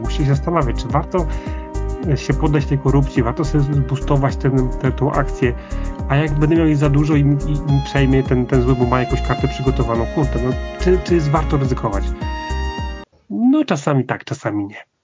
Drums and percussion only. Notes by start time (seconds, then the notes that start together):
0.05 shaker
0.19 shaker
0.33 kick, shaker
0.61 shaker
0.76 shaker
0.90 kick, shaker
1.18 shaker
1.32 shaker
1.46 kick, shaker
1.74 shaker
1.89 shaker
2.03 kick, shaker
2.31 shaker
2.46 shaker
2.60 kick, shaker
2.88 shaker
3.02 shaker
3.16 kick, shaker
3.45 shaker
3.59 shaker
3.73 kick, shaker
4.01 shaker
4.15 shaker
4.29 kick, shaker
4.58 shaker
4.72 shaker
4.86 kick, shaker
5.14 shaker
5.28 shaker
5.42 kick, shaker
5.71 shaker
5.85 shaker
5.99 kick, shaker
6.27 shaker
6.41 shaker
6.55 kick, shaker
6.84 shaker
6.98 shaker
7.12 kick, shaker
7.40 shaker
7.55 shaker
7.69 kick, shaker
7.97 shaker
8.11 shaker
8.25 kick, shaker
8.53 shaker
8.68 shaker
8.82 kick, shaker
9.10 shaker
9.24 shaker
9.38 kick, shaker
9.66 shaker
9.81 shaker
9.95 kick, shaker
10.23 shaker
10.37 shaker
10.51 kick, shaker
10.79 shaker
10.94 shaker
11.08 kick, shaker
11.36 shaker
11.50 shaker
11.65 kick, shaker
11.93 shaker
12.07 shaker
12.21 kick, shaker
12.50 shaker
12.64 shaker
12.78 kick, shaker